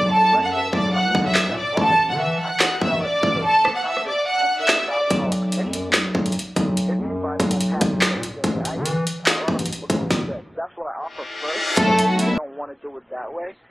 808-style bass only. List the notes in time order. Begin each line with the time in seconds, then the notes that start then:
Already playing: B1
0.31 F#2
0.73 B1
1.05 D2
1.15 B1
1.47 B2
1.77 A1
2.09 E3
2.81 A1
3.23 A1
5.11 B1
5.63 F#2
5.89 B1
6.15 B1
6.56 B1
6.98 F#2
7.40 B1
7.72 D2
7.81 B1
8.13 B2
8.44 A1
8.76 E3
9.48 A1
9.90 A1
11.77 B1
12.30 F#2